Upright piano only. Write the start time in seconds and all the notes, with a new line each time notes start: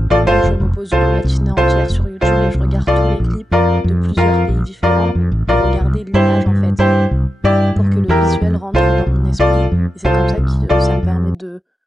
0.10 F4 A4 D5
0.27 F4 A4 C5
0.92 F4 A4 C5
1.57 F4 A4 C5
2.21 F4 A4 C5
2.87 F4 A4 D5
3.52 F4 A#4 D5
4.17 F4 A#4 F5
4.83 F4 A#4 D5
5.49 F4 A#4 D5
6.14 E4 G4 C5
6.79 E4 G4 C5
7.44 E4 G4 D5
8.09 E4 G4 A#4
8.75 F4 A4 C5
9.40 F4 A4 D5
10.05 F4 A4 C5
10.69 F4 A4 D5